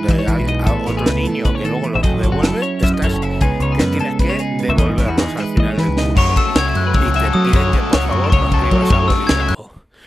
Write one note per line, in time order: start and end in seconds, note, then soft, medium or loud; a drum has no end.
0.00 1.43 E3 medium
0.00 0.65 G#3 medium
0.00 0.46 D#4 medium
0.00 0.27 E4 soft
0.00 0.67 G#4 medium
0.00 0.11 B4 medium
0.08 0.18 E3 medium
0.08 0.18 D#5 medium
0.08 kick medium
0.08 closed hi-hat medium
0.19 0.29 C#5 medium
0.27 0.37 E3 medium
0.27 0.68 E4 medium
0.27 0.48 B4 medium
0.27 kick medium
0.27 closed hi-hat medium
0.40 0.66 B1 medium
0.46 0.65 B2 medium
0.46 0.65 D#4 soft
0.46 0.68 D#5 medium
0.46 closed hi-hat soft
0.66 0.76 A1 medium
0.66 2.02 A2 medium
0.66 1.23 A3 medium
0.66 1.03 B3 medium
0.66 0.86 E4 medium
0.66 2.05 G#4 medium
0.66 0.87 A4 medium
0.66 kick loud
0.66 closed hi-hat medium
0.86 1.05 A1 medium
0.86 2.07 E4 soft
0.86 0.97 C#5 medium
0.86 snare soft
0.86 closed hi-hat medium
0.97 1.07 G#4 medium
1.04 1.25 C#2 medium
1.04 2.04 B3 medium
1.04 1.27 B4 medium
1.04 snare loud
1.04 closed hi-hat medium
1.23 2.01 A3 medium
1.23 1.47 A4 medium
1.23 closed hi-hat medium
1.44 1.63 C#3 medium
1.44 1.55 B4 medium
1.44 kick medium
1.44 closed hi-hat medium
1.55 1.65 C#5 medium
1.64 1.83 D#3 medium
1.64 1.85 A4 medium
1.64 closed hi-hat medium
1.84 2.04 E3 medium
1.84 closed hi-hat medium
1.95 2.03 A1 medium
1.95 2.03 E5 medium
2.03 2.13 F#1 medium
2.03 3.41 F#3 medium
2.03 2.23 A4 medium
2.03 2.22 D#5 medium
2.03 kick medium
2.03 closed hi-hat medium
2.14 2.32 A1 medium
2.22 3.03 A4 medium
2.22 2.34 C#5 medium
2.22 kick medium
2.22 closed hi-hat medium
2.32 2.52 F#1 medium
2.32 2.42 F#4 medium
2.42 3.22 E4 medium
2.42 2.63 A4 medium
2.42 snare loud
2.42 closed hi-hat medium
2.62 3.39 C#4 medium
2.62 2.83 C#5 medium
2.62 closed hi-hat medium
2.83 2.92 F#2 medium
2.83 2.93 E5 medium
2.83 kick medium
2.83 snare soft
2.83 closed hi-hat medium
2.94 3.03 D#5 medium
3.02 3.12 F#2 medium
3.02 3.41 A4 medium
3.02 3.23 C#5 medium
3.02 kick medium
3.02 closed hi-hat medium
3.13 3.39 F#1 medium
3.22 3.40 C#3 medium
3.22 3.43 E4 soft
3.22 3.43 E5 medium
3.22 closed hi-hat medium
3.41 3.51 C#2 medium
3.41 4.78 C#3 medium
3.41 4.00 G#3 medium
3.41 3.82 B3 medium
3.41 3.62 D#4 medium
3.41 3.62 G#4 medium
3.41 4.78 B4 medium
3.41 kick medium
3.41 closed hi-hat medium
3.60 3.79 C#2 medium
3.60 4.39 D#4 soft
3.60 3.72 C#5 medium
3.60 closed hi-hat medium
3.72 3.82 G#4 medium
3.79 3.99 F#2 medium
3.79 4.59 B3 medium
3.79 4.00 B4 medium
3.79 snare loud
3.79 closed hi-hat medium
3.99 4.77 G#3 medium
3.99 4.20 A4 medium
3.99 closed hi-hat medium
4.19 4.30 B4 medium
4.19 kick medium
4.19 closed hi-hat medium
4.29 4.40 C#5 medium
4.39 4.99 D#4 medium
4.39 4.60 G#4 medium
4.39 closed hi-hat medium
4.59 4.79 G#2 medium
4.59 5.19 B3 medium
4.59 closed hi-hat medium
4.69 4.78 C#2 medium
4.69 4.79 E5 medium
4.78 4.87 E2 loud
4.78 6.14 E3 medium
4.78 6.17 G#4 medium
4.78 4.99 D#5 medium
4.78 kick loud
4.78 closed hi-hat medium
4.88 5.06 G#2 medium
4.98 5.78 E4 medium
4.98 5.09 C#5 medium
4.98 kick medium
4.98 snare soft
4.98 closed hi-hat medium
5.07 5.26 E2 medium
5.07 5.19 F#4 medium
5.17 5.97 D#4 medium
5.17 5.40 G#4 medium
5.17 snare loud
5.17 closed hi-hat medium
5.37 6.14 G#3 medium
5.37 5.59 B4 medium
5.37 snare soft
5.37 closed hi-hat medium
5.57 5.66 E3 medium
5.57 5.70 D#5 medium
5.57 kick loud
5.57 high tom medium
5.70 5.79 C#5 medium
5.78 5.86 E3 medium
5.78 6.15 E4 medium
5.78 5.98 B4 medium
5.78 snare medium
5.88 6.14 C#2 medium
5.97 6.15 B2 medium
5.97 6.15 D#4 soft
5.97 6.17 D#5 medium
5.97 snare medium
6.16 6.55 F#2 loud
6.16 6.34 F#2 loud
6.16 6.55 C#3 loud
6.16 6.39 F#3 medium
6.16 6.38 A3 loud
6.16 6.37 C#4 loud
6.16 6.36 F#4 loud
6.16 6.37 C#5 medium
6.16 6.38 C#6 medium
6.16 kick loud
6.16 crash loud
6.36 6.57 F#3 medium
6.36 6.57 A3 medium
6.36 6.58 C#4 medium
6.36 6.58 F#4 medium
6.36 6.56 A4 medium
6.36 6.57 E6 loud
6.36 kick medium
6.36 ride medium
6.55 6.73 C#2 medium
6.55 7.53 F#2 loud
6.55 7.34 C#3 loud
6.55 7.16 F#3 loud
6.55 7.16 A3 loud
6.55 7.15 C#4 loud
6.55 7.14 F#4 loud
6.55 6.67 C#5 medium
6.55 6.77 G#6 loud
6.55 snare loud
6.55 ride loud
6.67 6.86 E5 medium
6.75 6.93 F#2 medium
6.75 6.96 F#6 loud
6.75 ride medium
6.87 6.95 B4 medium
6.94 7.30 C#2 loud
6.94 7.15 C#5 medium
6.94 7.35 E6 medium
6.94 kick loud
6.94 ride loud
7.14 7.33 F#3 medium
7.14 7.34 A3 medium
7.14 7.35 C#4 medium
7.14 7.36 F#4 medium
7.14 7.25 E5 medium
7.14 snare soft
7.14 ride medium
7.25 7.45 A4 medium
7.33 7.55 F#3 medium
7.33 7.52 F#3 loud
7.33 7.55 A3 medium
7.33 7.55 C#4 medium
7.33 7.56 F#4 medium
7.33 8.14 D#6 loud
7.33 ride medium
7.45 7.54 B4 medium
7.53 7.71 F#2 loud
7.53 7.92 F#2 medium
7.53 7.92 C#3 loud
7.53 7.75 F#3 medium
7.53 7.74 A3 loud
7.53 7.73 C#4 medium
7.53 7.72 F#4 loud
7.53 7.76 C#5 medium
7.53 kick loud
7.53 ride loud
7.72 7.94 F#3 medium
7.72 7.94 A3 medium
7.72 7.95 C#4 medium
7.72 7.95 F#4 medium
7.72 kick medium
7.72 ride medium
7.76 7.94 A4 medium
7.93 8.11 C#2 medium
7.93 8.91 F#2 loud
7.93 8.71 C#3 loud
7.93 8.54 F#3 loud
7.93 8.53 A3 loud
7.93 8.52 C#4 loud
7.93 8.52 F#4 loud
7.93 8.03 C#5 medium
7.93 snare loud
7.93 ride loud
8.04 8.24 F#4 medium
8.11 8.30 F#2 loud
8.11 8.29 C#6 medium
8.11 ride medium
8.24 8.33 A4 medium
8.30 8.67 C#2 loud
8.30 8.52 C#5 medium
8.30 8.72 C#6 medium
8.30 kick loud
8.30 ride medium
8.52 8.70 F#3 medium
8.52 8.71 A3 medium
8.52 8.71 C#4 medium
8.52 8.73 F#4 medium
8.52 8.62 A4 medium
8.52 kick medium
8.52 ride medium
8.64 8.82 C#5 medium
8.70 8.91 F#3 medium
8.70 8.89 F#3 loud
8.70 8.93 A3 medium
8.70 8.93 C#4 medium
8.70 8.93 F#4 medium
8.70 kick medium
8.70 ride medium
8.82 8.91 A4 medium
8.88 9.08 F#2 loud
8.88 9.29 F#2 loud
8.88 9.09 C#6 medium
8.88 kick loud
8.88 ride loud
8.92 9.28 C#3 medium
8.92 9.12 F#3 loud
8.92 9.12 A3 loud
8.92 9.11 C#4 loud
8.92 9.10 F#4 loud
8.92 9.11 C#5 loud
9.08 9.31 C#4 medium
9.08 9.31 F#4 medium
9.08 9.31 A4 medium
9.08 9.29 E6 medium
9.08 kick medium
9.08 snare soft
9.08 ride medium
9.12 9.30 F#3 medium
9.12 9.31 A3 medium
9.27 9.47 C#2 medium
9.27 9.55 F#2 loud
9.27 9.55 C#3 loud
9.27 9.55 F#3 loud
9.27 9.48 G#6 loud
9.27 snare loud
9.27 ride loud
9.31 9.55 A3 loud
9.31 9.55 C#4 loud
9.31 9.55 F#4 loud
9.31 9.40 C#5 medium
9.40 9.55 E5 medium
9.48 9.55 F#2 medium
9.48 9.55 F#6 medium
9.48 snare soft
9.48 ride medium